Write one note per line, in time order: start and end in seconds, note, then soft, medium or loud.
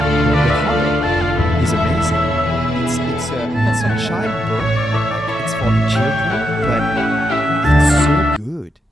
0.00 0.99 D2 medium
0.00 0.33 D3 medium
0.00 0.49 D4 soft
0.00 0.31 F4 medium
0.00 0.66 F4 soft
0.00 0.31 A4 medium
0.00 0.85 A4 soft
0.00 0.34 A4 medium
0.00 0.33 D5 medium
0.00 0.35 F5 medium
0.18 1.21 A3 soft
0.32 1.40 D3 medium
0.32 0.65 F4 medium
0.32 0.65 A4 medium
0.32 0.67 B4 medium
0.32 0.52 D5 medium
0.32 0.66 D5 medium
0.50 1.03 D4 soft
0.50 0.69 E5 medium
0.66 1.01 F4 medium
0.66 1.40 F4 soft
0.66 1.01 A4 medium
0.66 1.03 A4 medium
0.66 1.02 D5 medium
0.66 1.05 F5 medium
0.86 1.73 A4 soft
1.02 1.37 F1 medium
1.02 1.38 F2 soft
1.02 1.40 D4 soft
1.02 1.37 F4 medium
1.02 1.39 F4 medium
1.02 1.36 A4 soft
1.02 1.37 D5 medium
1.02 1.23 A5 medium
1.22 2.48 A3 soft
1.22 1.39 F5 medium
1.37 2.44 E1 medium
1.37 1.89 E2 medium
1.37 2.46 E2 medium
1.37 2.45 E3 soft
1.37 2.45 E4 soft
1.37 3.32 E4 medium
1.37 2.44 A4 medium
1.37 1.70 B4 soft
1.37 3.33 E5 medium
1.56 2.10 E4 soft
1.74 2.48 A4 soft
1.74 1.83 E5 medium
1.93 3.00 B4 soft
2.04 2.08 D5 soft
2.11 2.63 E4 soft
2.11 2.47 C#5 medium
2.29 3.36 B3 soft
2.45 3.34 E1 soft
2.45 3.34 E2 soft
2.45 3.54 E3 soft
2.45 3.34 E4 soft
2.45 3.36 G#4 soft
2.45 2.81 B4 medium
2.65 3.18 E4 soft
2.83 3.55 G#4 soft
2.83 3.01 G#4 medium
3.01 3.19 A4 medium
3.01 3.55 B4 soft
3.19 3.88 E4 soft
3.19 3.36 B4 medium
3.37 3.55 B3 soft
3.37 3.44 A4 soft
3.53 3.82 A1 medium
3.53 3.82 A2 medium
3.53 4.57 A2 soft
3.53 3.82 A5 medium
3.70 4.24 C#4 soft
3.81 3.91 G#5 medium
3.88 3.96 E4 soft
3.88 4.92 E4 soft
3.88 3.96 A4 soft
3.88 4.22 A4 medium
3.88 3.97 C#5 soft
3.88 4.28 F#5 medium
4.07 5.10 A4 soft
4.23 4.75 C#4 soft
4.23 4.31 E4 soft
4.23 4.32 A4 soft
4.23 5.29 C#5 medium
4.23 4.34 C#5 soft
4.23 4.61 E5 medium
4.42 5.43 E3 soft
4.59 4.87 A1 medium
4.59 5.60 A2 soft
4.59 4.87 A2 medium
4.59 4.78 C#5 medium
4.76 5.27 C#4 soft
4.76 4.96 D5 medium
4.92 5.00 E4 soft
4.92 7.67 E4 soft
4.92 5.00 A4 soft
4.92 5.02 C#5 soft
4.92 5.10 E5 medium
5.11 6.11 A4 soft
5.11 5.30 D5 medium
5.27 5.76 C#4 soft
5.27 5.35 E4 soft
5.27 5.35 A4 soft
5.27 5.61 C#5 medium
5.27 5.37 C#5 soft
5.27 5.62 E5 medium
5.44 5.62 E3 soft
5.61 5.89 A1 medium
5.61 6.61 A2 medium
5.61 5.90 A2 medium
5.61 6.10 A2 medium
5.61 6.31 C#5 medium
5.61 5.97 E5 medium
5.77 6.29 C#4 soft
5.94 6.02 E4 soft
5.94 6.02 G4 soft
5.94 6.94 G4 soft
5.94 6.04 C#5 soft
5.94 6.32 G5 medium
6.12 7.13 A4 soft
6.30 6.77 C#4 soft
6.30 6.38 E4 medium
6.30 6.38 G4 soft
6.30 6.63 A4 medium
6.30 6.38 C#5 soft
6.30 6.64 F#5 medium
6.46 7.48 E3 soft
6.62 6.91 A1 medium
6.62 7.66 A2 medium
6.62 6.91 A2 medium
6.62 7.65 C#4 medium
6.62 6.81 E5 medium
6.79 7.30 C#4 soft
6.79 6.99 G5 medium
6.96 7.05 E4 medium
6.96 7.66 G4 soft
6.96 7.04 G4 medium
6.96 7.04 C#5 medium
6.96 7.33 F#5 medium
7.14 8.15 A4 medium
7.30 7.66 C#4 soft
7.30 7.38 E4 medium
7.30 7.38 G4 medium
7.30 7.41 C#5 medium
7.30 7.66 E5 medium
7.49 7.66 E3 soft
7.63 7.92 D2 medium
7.63 7.93 D2 medium
7.63 8.36 D3 medium
7.63 8.35 D4 medium
7.63 7.91 A5 medium
7.81 8.33 D4 soft
7.90 8.01 F5 medium
7.97 8.05 D4 medium
7.97 8.05 F4 medium
7.97 8.36 F4 medium
7.97 8.05 A4 medium
7.97 8.36 E5 medium
8.16 8.36 A4 medium